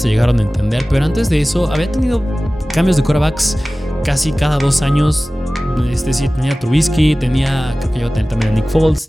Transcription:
Already playing: detuned saw bass G#1, ambient pad G#3 G#4 C5 D#5 F5
0.23 kick, shaker
0.56 detuned saw bass G#1, kick
0.71 shaker
0.80 finger snap
0.95 shaker
1.04 detuned saw bass A#1
1.10 ambient pad G5
1.18 shaker
1.27 detuned saw bass G#1, kick
1.66 shaker
1.75 finger snap
1.99 kick
2.13 kick, shaker
2.37 shaker
2.46 detuned saw bass D#1, kick
2.61 detuned saw bass D#1, shaker
2.70 finger snap
2.85 shaker
3.09 shaker
3.18 detuned saw bass F1, ambient pad F4, flute A#5, kick
3.33 flute A#5
3.56 kick, shaker
3.65 finger snap
3.85 ambient pad G#5
4.04 kick, shaker
4.25 ambient pad D#5
4.37 detuned saw bass F1, kick
4.51 flute D#6, shaker
4.60 flute D#6, finger snap
4.75 shaker
4.84 detuned saw bass G1, flute D#6
4.99 shaker
5.08 detuned saw bass F1, kick
5.46 flute D#6, shaker
5.56 finger snap
5.79 kick
5.94 kick, shaker
6.27 kick
6.42 shaker
6.51 finger snap
6.65 shaker
6.75 detuned saw bass G#1
6.89 shaker
6.98 detuned saw bass F1, kick
7.37 kick, shaker
7.46 finger snap
7.84 kick, shaker
8.18 detuned saw bass F1, kick
8.32 shaker
8.41 finger snap
8.56 shaker
8.66 detuned saw bass G1
8.80 shaker
8.89 detuned saw bass F1, kick

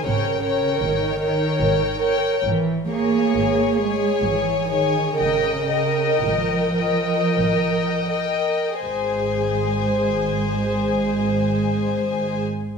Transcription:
0.05 double bass section G#1, cello section C#3, viola section A#4, violin section C#5 G5
0.43 viola section A#4, violin section C#5 G5
0.82 double bass section G#1, cello section D#3
1.20 viola section A#4, violin section C#5 G5
1.61 double bass section G#1
1.99 viola section A#4, violin section C#5 G5
2.44 double bass section G#1, cello section E3
2.89 cello section A#3, viola section G#4, violin section C#5 G#5
3.34 double bass section G#1
3.78 cello section G#3, viola section G#4, violin section C#5 G#5
4.23 double bass section G#1, cello section E3
4.69 cello section D#3, viola section G#4, violin section C#5 G#5
5.18 double bass section G#1, cello section C#3, viola section A#4, violin section D#5 G5
5.68 viola section A#4, violin section D#5 G5
6.21 double bass section G#1, cello section F3
6.77 viola section A#4, violin section D#5 G5
7.40 double bass section G#1
8.11 viola section A#4, violin section D#5 G5
8.82 double bass section G#1, cello section G#3, viola section G#4, violin section C5 G#5

